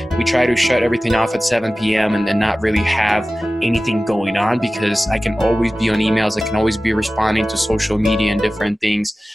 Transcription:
Already playing: D#4 F#4
0.10 E2 E4 G#4 B4 E5
0.43 E4 G#4 B4 E5
0.64 E4 G#4 E5
0.77 E4 G#4 B4 E5
1.10 G#2 E4 G#4 B4 E5
1.30 E4 G#4 E5
1.63 E4 G#4 E5
1.75 E4 G#4 B4 E5
1.96 E4 G#4 E5
2.09 E4 G#4 B4 E5
2.30 E4 G#4 E5
2.42 D#2
2.62 E4 G#4 E5
2.75 E2 E4 G#4 B4 E5
3.08 E4 F#4 G#4 B4 E5
3.28 E4 G#4 E5
3.41 E4 G#4 B4 E5
3.74 G#2 E4 G#4 B4 E5
3.94 E4 G#4 E5
4.27 E4 G#4 E5
4.40 E4 G#4 B4 E5
4.60 E4 G#4 E5
4.74 E4 G#4 B4 E5
4.92 E4 G#4 E5
5.06 G#1
5.26 E4 G#4 E5
5.39 A1 E4 A4 B4 C#5
5.72 E4 A4 B4 C#5
5.92 E4 A4 B4
6.05 E4 A4 B4 C#5
6.38 C#2 E4 B4 C#5 E5
6.42 A4
6.59 E4 A4 B4
6.92 E4 A4 B4
7.05 E4 A4 B4 C#5
7.24 E4 A4 B4
7.38 E4 A4 B4 C#5
7.58 E4 A4 B4
7.70 G#1
8.03 A1 E4 A4 B4 C#5
8.36 E4 A4 B4 C#5
8.56 E4 A4 B4

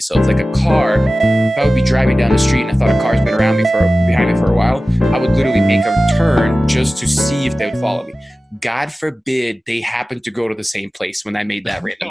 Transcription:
0.15 C2 E3 A3 D4 G4 C5
0.55 C2
0.68 E3 A3 D4 G4 C5
0.95 C2
1.07 E5
1.20 A2 E5
1.60 B1 C5
2.04 C2 E3 A3 D4 G4 C5
2.29 C2 E3 A3 D4 G4 A4
2.72 C2
2.85 E3 A3 D4 G4 C5 E5
3.13 C2
3.26 D5
3.39 A2 C5
3.65 E5
3.80 F2
4.18 A#1 E3 A3 D4 G4 C5
4.47 A#1
4.87 A#1
5.00 E3 A3 D4 G4 C5
5.05 C5
5.28 A#1
5.44 E5
5.55 G2
5.83 F5
5.96 A1
6.12 D5
6.36 D2 F#3 B3 E4 A4 C#5
6.64 D2
7.05 D2
7.17 F#3 B3 E4 A4 B4 C#5
7.45 D2
7.59 E5
7.73 B2 C#5
8.13 C#2 E5
8.30 F#5
8.54 D2 F#3 B3 E4 A4 C#5

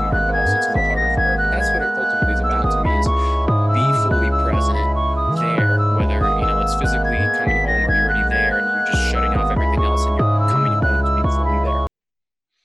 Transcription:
Already playing: G#1 G#3 A#3 B3
0.12 G#1 F#6
0.33 G#6
0.44 G#2
0.75 G#1 B6
0.96 A#1 A#6
1.17 G#1 G#6
1.38 F#6
1.49 B1
1.60 G#6
1.65 G#1
1.80 F#6
2.22 B1
2.44 E6
2.64 G#1 D#6
2.85 C#2 C#3 E4 B5
3.06 C#2 C#6
3.48 G#2 D#6
3.68 E6
3.80 C#3
3.96 G#2
4.11 C#2 F#6
4.32 E6
4.53 C#2 C#6
4.74 B5
4.96 C#6
5.16 D#6
5.27 E3
5.37 E6
5.58 G#2 F#6
5.78 E6
6.00 C#2
6.21 G#1 A#3 B3 D#6
6.42 G#1 E6
6.84 G#1 F#6
7.04 G#6
7.16 G#2
7.47 G#1 B6
7.67 A#1 A#6
7.89 G#1 G#6
8.09 F#6
8.21 B1
8.31 G#6
8.36 G#1
8.51 F#6
8.94 B1
9.15 E6
9.35 G#1 D#6
9.56 C#2 C#3 G#3 E4 B5
9.77 C#2 C#6
10.19 G#2 D#6
10.40 E6
10.51 C#3
10.67 G#2
10.82 C#2 F#6
11.03 E6
11.24 C#2 C#6
11.45 B5
11.67 C#6

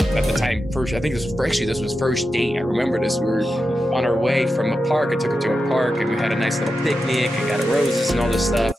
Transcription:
Already playing: D#3 C4 G4 C5
0.00 D#1 G3 C4 D#4 A#4 C5 D#5
0.12 closed hi-hat, mid tom
0.24 C#5, open hi-hat
0.35 D#1 G3 C4 D#4 A#4 G5, closed hi-hat, mid tom, high woodblock
0.46 F2 C3 F3 G#3 C4 F4 G#4 C5, closed hi-hat, impact
0.95 A#4, closed hi-hat
1.18 C3 F3 G#3 F4
1.43 G#4, closed hi-hat
1.65 C3 F3 G#3 F4
1.90 G4, closed hi-hat
2.02 closed hi-hat
2.14 F4, closed hi-hat
2.26 closed hi-hat
2.37 C3 F3 G#3 A#3 F4 G#4, closed hi-hat
2.50 closed hi-hat
2.62 F4, closed hi-hat
2.74 closed hi-hat
2.86 C5, closed hi-hat
2.98 closed hi-hat
3.09 C3 F3 G#3 F4, closed hi-hat
3.21 closed hi-hat
3.33 closed hi-hat
3.45 closed hi-hat
3.56 C3 F3 G#3 F4 A#4
3.69 closed hi-hat
3.81 C5, closed hi-hat
3.93 closed hi-hat
4.05 C#5, closed hi-hat
4.17 closed hi-hat
4.27 A#2 C#3 F3 A#3 C#4 F4 A#4 C5, closed hi-hat, riser
4.40 closed hi-hat
4.52 closed hi-hat
4.64 closed hi-hat
4.76 A#4, closed hi-hat
4.88 closed hi-hat
4.99 C#3 F3 A#3 F4, closed hi-hat
5.12 closed hi-hat
5.24 G#4, closed hi-hat
5.36 closed hi-hat
5.46 C#3 F3 A#3 F4
5.59 closed hi-hat
5.71 A#4, closed hi-hat
5.83 closed hi-hat
5.95 F4, closed hi-hat
6.07 closed hi-hat
6.18 C#3 F3 A#3 F4 C5, closed hi-hat
6.31 closed hi-hat
6.43 closed hi-hat
6.55 closed hi-hat
6.66 closed hi-hat
6.78 closed hi-hat
6.90 C#3 F3 A#3 F4, closed hi-hat
7.02 closed hi-hat
7.14 closed hi-hat
7.26 closed hi-hat
7.37 C#3 F3 A#3 F4 G#4
7.50 closed hi-hat
7.62 A#4, closed hi-hat
7.74 closed hi-hat
7.85 C5, closed hi-hat
7.97 closed hi-hat
8.08 F1 C3 F3 G#3 C4 F4 G#4 A#4 C5 F5, snare, closed hi-hat, riser
8.21 closed hi-hat
8.33 F1 G#3 C4 F4 C5 F5, open hi-hat
8.45 closed hi-hat
8.57 G#4, snare, closed hi-hat
8.69 F1 G#3 C4 F4 C5 F5, closed hi-hat

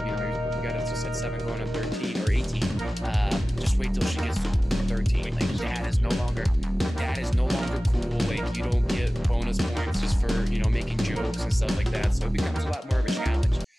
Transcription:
Already playing: D#1 A#3 D#4 A#4 D#5
0.00 ride
0.09 snare
0.17 ride
0.35 ride
0.52 ride
0.70 ride
0.79 snare
0.87 ride
0.96 ride
1.05 ride
1.22 ride
1.40 ride
1.48 snare
1.57 ride, swell
1.66 snare
1.74 snare, ride
1.83 snare, ride
1.92 snare
2.04 snare
2.15 snare
2.27 D#1, kick, closed hi-hat, ride, crash
2.36 snare
2.44 closed hi-hat, ride
2.53 snare
2.62 snare, closed hi-hat, ride
2.70 cross-stick, closed hi-hat, ride
2.79 A#1 A#3 D#4 A#4, closed hi-hat, ride
2.88 snare
2.97 closed hi-hat, ride
3.05 closed hi-hat
3.14 D#1, kick, closed hi-hat, ride
3.31 snare, closed hi-hat, ride
3.40 kick
3.49 closed hi-hat, ride
3.58 cross-stick, snare, closed hi-hat
3.66 D#1, kick, closed hi-hat, ride
3.75 ride
3.84 closed hi-hat, ride
4.01 D#2, snare, closed hi-hat, ride
4.10 cross-stick, closed hi-hat
4.19 A#3 D#4 A#4, snare, closed hi-hat, ride
4.36 D#1, closed hi-hat, ride
4.45 snare, closed hi-hat, ride
4.54 kick, closed hi-hat
4.62 ride
4.71 snare, closed hi-hat, ride
4.80 cross-stick, snare
4.88 closed hi-hat, ride
4.97 closed hi-hat
5.06 D#1, kick, closed hi-hat, ride
5.15 snare
5.23 closed hi-hat, ride
5.32 snare
5.41 snare, closed hi-hat, ride
5.49 cross-stick, closed hi-hat, ride
5.58 A#1 A#3 D#4 A#4, closed hi-hat, ride
5.67 snare
5.76 closed hi-hat, ride
5.84 closed hi-hat
5.93 D#1, kick, closed hi-hat
6.11 snare, closed hi-hat, ride
6.19 kick
6.28 closed hi-hat, ride
6.37 cross-stick, snare, closed hi-hat
6.45 D#1, kick, closed hi-hat, ride
6.54 ride
6.63 closed hi-hat, ride
6.80 D#2, snare, closed hi-hat, ride
6.89 cross-stick, closed hi-hat
6.98 A#3 D#4 A#4, closed hi-hat, open hi-hat
7.15 A#1, closed hi-hat, ride
7.24 snare, closed hi-hat
7.33 kick, closed hi-hat, ride
7.50 snare, closed hi-hat, ride
7.54 snare, ride
7.59 A#3 D#4 A#4, cross-stick, snare, ride
7.63 snare, ride
7.68 closed hi-hat, ride
7.76 closed hi-hat
7.85 D#1, kick, closed hi-hat, ride
7.94 snare
8.02 closed hi-hat, ride
8.11 snare
8.20 snare, closed hi-hat, ride
8.29 cross-stick, closed hi-hat, ride
8.37 A#1 A#3 D#4 A#4, closed hi-hat, ride
8.46 snare
8.55 closed hi-hat, ride
8.63 closed hi-hat
8.72 D#1, kick, closed hi-hat, ride
8.90 snare, closed hi-hat, ride
8.98 kick
9.07 closed hi-hat, ride
9.16 cross-stick, snare, closed hi-hat
9.24 D#1, kick, closed hi-hat, ride
9.33 ride
9.42 closed hi-hat, ride
9.59 D#2, snare, closed hi-hat, ride
9.68 cross-stick, closed hi-hat
9.77 A#3 D#4 A#4, snare, closed hi-hat, ride
9.94 D#1, closed hi-hat, ride
10.03 snare, closed hi-hat, ride
10.12 kick, closed hi-hat
10.20 ride
10.29 snare, closed hi-hat, ride
10.38 cross-stick, snare
10.47 closed hi-hat, ride
10.55 closed hi-hat
10.64 D#1, kick, closed hi-hat, ride
10.73 snare
10.81 closed hi-hat, ride
10.90 snare
10.99 snare, closed hi-hat, ride
11.08 cross-stick, closed hi-hat, ride
11.16 A#1 A#3 D#4 A#4, closed hi-hat, ride
11.25 snare
11.34 closed hi-hat, ride
11.42 closed hi-hat
11.51 D#1, kick, closed hi-hat, ride
11.69 snare, closed hi-hat, ride
11.77 kick
11.86 snare, closed hi-hat, ride
11.95 cross-stick, snare, closed hi-hat, ride
12.04 D#1, kick, snare, closed hi-hat, ride
12.12 ride
12.21 closed hi-hat, ride
12.38 D#2, snare, closed hi-hat, ride
12.47 cross-stick, closed hi-hat
12.56 A#3 D#4 A#4, closed hi-hat, ride
12.73 closed hi-hat, ride, swell
12.82 closed hi-hat
12.91 kick, snare, closed hi-hat, ride
13.08 snare, closed hi-hat, ride
13.17 A#3 D#4 A#4, cross-stick, snare, ride
13.26 C#2, closed hi-hat, ride
13.34 cross-stick, snare, closed hi-hat
13.43 D#1 A#3 D#4 A#4, kick, closed hi-hat, ride
13.52 snare
13.61 closed hi-hat, ride

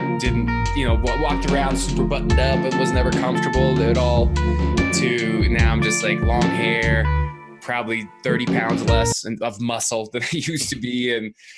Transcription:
Already playing: C#3 F3 A#3 F4 A#4
0.25 A#1 C#3 F3 A#3 F4, closed hi-hat
0.48 A#4
0.66 F1, closed hi-hat
0.88 kick
1.07 A#4, closed hi-hat
1.30 snare
1.48 snare, closed hi-hat
1.71 snare
1.89 D3 F3 A3 F4, closed hi-hat
2.30 D2 A4, kick, closed hi-hat
2.53 snare
2.71 A4, snare, closed hi-hat
2.94 kick
3.12 snare, closed hi-hat
3.35 A4
3.53 D2, closed hi-hat
3.76 snare
3.95 open hi-hat
4.17 kick
4.36 B4, closed hi-hat
4.59 snare
4.77 F2 D5, snare, closed hi-hat
5.17 D3 F3 A3 F4, closed hi-hat
5.40 kick
5.59 D2, kick, closed hi-hat
5.82 D5
6.00 closed hi-hat
6.22 kick
6.41 A4, snare, closed hi-hat
6.82 D2 D3 F3 A3 F4, closed hi-hat
7.05 B4
8.28 D3 F3 A3 A4
8.47 D3 F3 A3 G4, snare
8.70 snare
8.88 A#1 A#4, kick, closed hi-hat

